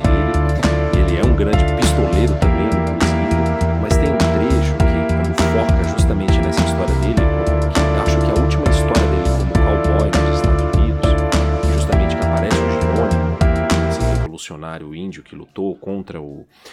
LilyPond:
<<
  \new Staff \with { instrumentName = "Grand piano" } { \time 4/4 \key d \minor \tempo 4 = 101 <d' e' f' a' d''>8. r16 <d' e' f' a' d''>4 r8 <d' f' a' e'' f''>4 r8 | <bes e' g' bes' e''>8. r16 <bes e' g' bes' e''>4 r8 <bes e' g' bes' e''>4 r8 | <bes e' g' bes' e''>8. r16 <bes e' g' bes' e''>4 r8 <bes e' g' bes' e''>4 r8 | <d' e' f' a' d''>8. r16 <d' e' f' a' d''>4 r8 <d' e' f' a' d''>4 r8 |
<d' e' f' a' d''>8. r16 <d' e' f' a' d''>4 r8 <d' e' f' a' d''>4 r8 | <bes e' g' bes' e''>8. r16 <bes e' g' bes' c''>4 r8 <bes e' g' bes' e''>4 r8 | }
  \new Staff \with { instrumentName = "Fretless electric bass" } { \clef bass \time 4/4 \key d \minor d,8 d,8 d,8 d,8 d,8 d,8 d,8 d,8 | e,8 e,8 e,8 e,8 e,8 e,8 e,8 d,8 | e,8 e,8 e,8 e,8 e,8 e,8 e,8 c,8 | d,8 d,8 d,8 d,8 d,8 d,8 d,8 c,8 |
d,8 d,8 d,8 d,8 d,8 d,8 d,8 d,8 | e,8 e,8 e,8 e,8 e,8 e,8 e,8 bes,,8 | }
  \new DrumStaff \with { instrumentName = "Drums" } \drummode { \time 4/4 <hh bd>8 hh16 hh16 <hc hh sn>8 <hh bd>16 hh16 <hh bd>8 <hh bd>16 hh16 <hc hh sn>8 hho16 hh16 | <hh bd>8 hh16 hh16 <hc hh sn>8 hh16 hh16 hh8 <hh bd>16 hh16 <hc hh sn>8 hho16 hh16 | <hh bd>8 hh16 hh16 <hc hh sn>8 <hh bd>16 hh16 <hh bd>8 <hh bd>16 hh16 <hc hh sn>8 hho16 hh16 | <hh bd>8 hh16 hh16 <hc hh sn>8 hh16 hh16 hh8 <hh bd>16 hh16 <hc hh sn>8 hho16 hh16 |
<hh bd>8 hh16 hh16 <hc hh sn>8 <hh bd>16 hh16 <hh bd>8 <hh bd>16 hh16 <hc hh sn>8 hho16 hh16 | <hh bd>8 hh16 hh16 <hc hh sn>8 hh16 hh16 hh8 <hh bd>16 hh16 <hc hh sn>8 hho16 hh16 | }
>>